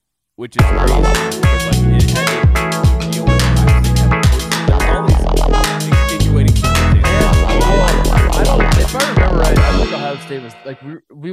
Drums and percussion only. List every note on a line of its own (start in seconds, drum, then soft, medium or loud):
0.59 kick loud
0.59 closed hi-hat medium
0.87 closed hi-hat medium
1.16 clap loud
1.16 closed hi-hat medium
1.32 closed hi-hat medium
1.43 kick loud
1.43 closed hi-hat medium
1.60 closed hi-hat medium
1.73 closed hi-hat medium
1.99 kick medium
1.99 closed hi-hat medium
2.08 closed hi-hat medium
2.16 closed hi-hat medium
2.28 clap loud
2.28 closed hi-hat medium
2.43 kick loud
2.56 cross-stick soft
2.56 closed hi-hat medium
2.72 closed hi-hat medium
2.84 kick loud
2.84 closed hi-hat medium
3.00 cross-stick medium
3.13 closed hi-hat medium
3.40 clap loud
3.40 closed hi-hat medium
3.56 closed hi-hat medium
3.68 kick loud
3.68 closed hi-hat medium
3.84 cross-stick soft
3.84 closed hi-hat medium
3.96 closed hi-hat medium
4.24 kick loud
4.24 clap medium
4.24 closed hi-hat medium
4.32 closed hi-hat medium
4.39 closed hi-hat medium
4.52 clap loud
4.52 closed hi-hat medium
4.68 kick medium
4.80 closed hi-hat soft
5.08 kick loud
5.08 closed hi-hat medium
5.37 closed hi-hat medium
5.64 clap loud
5.64 closed hi-hat medium
5.80 closed hi-hat medium
5.92 kick loud
5.92 closed hi-hat soft
6.09 closed hi-hat medium
6.20 closed hi-hat medium
6.48 kick medium
6.48 closed hi-hat medium
6.56 closed hi-hat medium
6.64 closed hi-hat medium
6.76 clap loud
6.76 closed hi-hat medium
6.92 kick loud
7.05 cross-stick soft
7.05 closed hi-hat medium
7.21 closed hi-hat medium
7.32 kick loud
7.32 closed hi-hat medium
7.49 cross-stick medium
7.61 closed hi-hat medium
7.88 clap loud
7.88 closed hi-hat medium
8.05 closed hi-hat medium
8.16 kick loud
8.16 closed hi-hat medium
8.32 cross-stick soft
8.32 closed hi-hat medium
8.45 closed hi-hat medium
8.72 kick loud
8.72 clap medium
8.72 closed hi-hat medium
8.80 closed hi-hat medium
8.88 closed hi-hat medium
9.00 clap loud
9.00 closed hi-hat medium
9.16 kick medium
9.44 closed hi-hat medium
9.44 closed hi-hat soft
9.56 kick loud
9.56 crash medium